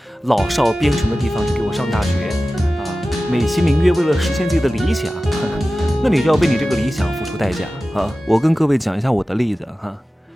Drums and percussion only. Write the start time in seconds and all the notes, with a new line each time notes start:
0.38 kick, closed hi-hat, tambourine
0.65 closed hi-hat, tambourine
0.83 kick, closed hi-hat
0.92 snare, clap, closed hi-hat, tambourine
1.21 kick, open hi-hat
1.38 snare, closed hi-hat
1.48 kick, closed hi-hat, tambourine
1.75 closed hi-hat, tambourine
1.93 kick, snare, closed hi-hat
2.03 snare, clap, closed hi-hat, tambourine
2.30 open hi-hat, tambourine
2.48 closed hi-hat
2.58 kick, closed hi-hat, tambourine
2.85 closed hi-hat, tambourine
3.03 kick, closed hi-hat
3.13 snare, clap, closed hi-hat, tambourine
3.40 kick, open hi-hat
3.58 snare, closed hi-hat
3.68 kick, closed hi-hat, tambourine
3.94 closed hi-hat, tambourine
4.13 snare, closed hi-hat
4.23 snare, clap, closed hi-hat, tambourine
4.50 kick, open hi-hat, tambourine
4.68 closed hi-hat
4.78 kick, closed hi-hat, tambourine
5.05 closed hi-hat, tambourine
5.24 kick, closed hi-hat
5.33 snare, clap, closed hi-hat, tambourine
5.61 kick, open hi-hat
5.79 snare, closed hi-hat
5.88 kick, closed hi-hat, tambourine
6.16 closed hi-hat, tambourine
6.33 kick, snare, closed hi-hat
6.43 snare, clap, closed hi-hat, tambourine
6.70 open hi-hat, tambourine
6.88 closed hi-hat
6.98 kick, closed hi-hat, tambourine
7.25 closed hi-hat, tambourine
7.44 kick, closed hi-hat
7.53 snare, clap, closed hi-hat, tambourine
7.81 kick, open hi-hat
7.99 snare, closed hi-hat
8.08 kick, closed hi-hat, tambourine
8.36 closed hi-hat, tambourine
8.54 snare, closed hi-hat
8.64 closed hi-hat, high tom
8.82 mid tom
8.91 mid tom, open hi-hat
9.09 closed hi-hat, floor tom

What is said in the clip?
老少边穷的地方去给我上大学啊？美其名曰为了实现自己的理想，那你就要为你这个理想付出代价啊！我跟各位讲一下我的例子哈，